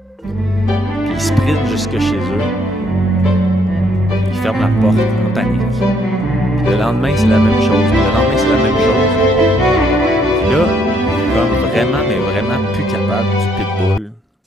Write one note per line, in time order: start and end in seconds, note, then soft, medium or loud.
0.24 0.61 G1 soft
0.24 0.28 G3 soft
0.35 0.67 A3 soft
0.67 0.89 B3 soft
0.67 0.75 G4 soft
0.67 0.76 D5 soft
0.67 0.76 G5 soft
0.89 1.11 D4 medium
1.10 1.47 G1 soft
1.10 1.32 E4 medium
1.32 1.54 C4 medium
1.53 1.75 B3 medium
1.53 1.61 A4 soft
1.53 1.61 C5 soft
1.53 1.62 E5 soft
1.74 1.96 A3 soft
1.96 2.33 F#1 soft
1.96 2.17 D4 medium
2.17 2.39 C4 soft
2.39 2.61 B3 medium
2.39 2.47 A4 soft
2.39 2.47 C5 soft
2.39 2.47 D5 soft
2.60 2.82 A3 medium
2.82 3.18 F#1 soft
2.82 3.46 F#3 medium
3.24 3.33 A4 soft
3.24 3.33 C5 soft
3.24 3.32 D5 soft
3.67 4.03 G1 medium
3.67 3.77 E3 medium
3.77 4.10 F#3 soft
4.10 4.31 G3 medium
4.10 4.18 G4 soft
4.10 4.18 B4 soft
4.10 4.19 D5 soft
4.31 4.53 B3 medium
4.53 4.89 A1 medium
4.53 4.61 C4 medium
4.75 4.95 A3 medium
4.95 5.16 G3 medium
4.95 5.03 F#4 soft
4.95 5.05 C5 soft
4.95 5.05 D5 soft
5.17 5.38 F#3 soft
5.38 5.74 B1 soft
5.38 5.46 B3 medium
5.59 5.67 A3 medium
5.80 6.01 G3 medium
5.80 5.89 G4 soft
5.80 5.89 B4 soft
5.80 5.89 D5 soft
6.01 6.22 F#3 medium
6.22 6.58 B1 medium
6.22 6.85 D3 medium
6.65 6.73 G4 soft
6.65 6.74 B4 soft
6.65 6.73 D5 soft
7.07 7.16 G1 medium
7.07 7.17 G3 medium
7.07 7.27 G4 soft
7.07 7.28 B4 soft
7.07 7.28 D5 medium
7.18 7.49 A3 medium
7.28 7.36 G1 soft
7.28 7.48 G4 soft
7.28 7.49 B4 soft
7.28 7.48 D5 soft
7.49 7.58 G1 soft
7.49 7.57 B3 medium
7.49 7.69 G4 soft
7.49 7.70 B4 soft
7.49 7.69 D5 soft
7.70 7.79 G1 medium
7.70 7.91 D4 medium
7.70 7.90 G4 soft
7.70 7.92 B4 soft
7.70 7.91 D5 soft
7.91 8.00 C2 medium
7.91 8.00 E4 medium
7.91 8.12 G4 soft
7.91 8.12 C5 soft
7.91 8.12 E5 medium
8.12 8.20 C2 medium
8.12 8.33 C4 medium
8.12 8.32 G4 soft
8.12 8.33 C5 soft
8.12 8.32 E5 soft
8.34 8.42 C2 soft
8.34 8.54 D4 medium
8.34 8.54 G4 soft
8.34 8.54 C5 medium
8.34 8.54 E5 soft
8.54 8.62 C2 soft
8.54 8.75 C4 medium
8.54 8.75 G4 soft
8.54 8.74 C5 soft
8.54 8.74 E5 soft
8.75 8.83 F#1 soft
8.75 8.86 A3 medium
8.75 8.95 A4 medium
8.75 8.94 C5 medium
8.75 8.94 E5 medium
8.86 9.16 B3 medium
8.95 9.03 F#1 medium
8.95 9.15 A4 soft
8.95 9.16 C5 soft
8.95 9.15 E5 soft
9.16 9.24 F#1 soft
9.16 9.26 C4 medium
9.16 9.36 A4 soft
9.16 9.37 C5 soft
9.16 9.37 E5 soft
9.37 9.45 F#1 medium
9.37 9.46 E4 medium
9.37 9.58 A4 soft
9.37 9.58 C5 soft
9.37 9.58 E5 soft
9.58 9.66 B1 medium
9.58 9.79 F#4 soft
9.58 9.79 F#4 medium
9.58 9.78 B4 soft
9.58 9.79 D5 soft
9.79 9.87 B1 medium
9.79 10.01 D4 medium
9.79 10.00 F#4 soft
9.79 9.98 B4 soft
9.79 9.99 D5 soft
10.00 10.09 B1 soft
10.00 10.22 E4 medium
10.00 10.21 F#4 soft
10.00 10.21 B4 soft
10.00 10.20 D5 soft
10.22 10.30 B1 soft
10.22 10.30 D4 medium
10.22 10.43 F#4 soft
10.22 10.42 B4 soft
10.22 10.42 D5 soft
10.42 10.50 E2 medium
10.42 10.48 G3 medium
10.42 10.63 G4 soft
10.42 10.64 B4 soft
10.42 10.62 E5 soft
10.54 10.85 A3 medium
10.64 10.72 E2 soft
10.64 10.84 G4 soft
10.64 10.86 B4 soft
10.64 10.85 E5 soft
10.85 10.94 E2 soft
10.85 11.07 B3 medium
10.85 11.06 G4 soft
10.85 11.06 B4 soft
10.85 11.06 E5 soft
11.07 11.15 E2 soft
11.07 11.29 D4 medium
11.07 11.28 G4 soft
11.07 11.28 B4 soft
11.07 11.27 E5 soft
11.28 11.37 C2 soft
11.28 11.50 E4 medium
11.28 11.49 G4 soft
11.28 11.50 C5 soft
11.28 11.48 E5 soft
11.50 11.59 C2 soft
11.50 11.58 C4 medium
11.50 11.72 G4 soft
11.50 11.71 C5 soft
11.50 11.72 E5 soft
11.72 11.81 D2 soft
11.72 11.80 B3 soft
11.72 11.94 F#4 soft
11.72 11.94 C5 soft
11.72 11.92 D5 soft
11.94 12.03 D2 soft
11.94 12.16 A3 soft
11.94 12.17 F#4 soft
11.94 12.17 C5 soft
11.94 12.16 D5 soft
12.17 12.26 G2 soft
12.17 12.62 A3 soft
12.17 12.39 G4 soft
12.17 12.40 B4 soft
12.17 12.39 D5 soft
12.40 12.49 G2 soft
12.40 12.62 G4 soft
12.40 12.62 B4 soft
12.40 12.63 D5 soft
12.63 12.71 G2 soft
12.63 13.53 G3 soft
12.63 12.85 G4 soft
12.63 12.68 B4 soft
12.63 12.86 B4 soft
12.74 13.07 C5 soft
12.87 12.95 G2 soft
12.87 13.08 G4 soft
12.87 13.09 B4 soft
13.08 13.17 G2 soft
13.08 13.30 G4 soft
13.08 13.31 B4 soft
13.08 13.30 D5 soft
13.31 13.40 G2 soft
13.31 13.51 G4 soft
13.31 13.53 B4 soft
13.31 13.53 F#5 soft
13.52 13.61 G2 soft
13.52 13.74 G4 soft
13.52 13.76 B4 soft
13.52 13.76 G5 soft
13.75 13.83 G2 soft
13.75 13.97 G4 soft
13.75 13.98 B4 soft
13.75 13.84 E5 soft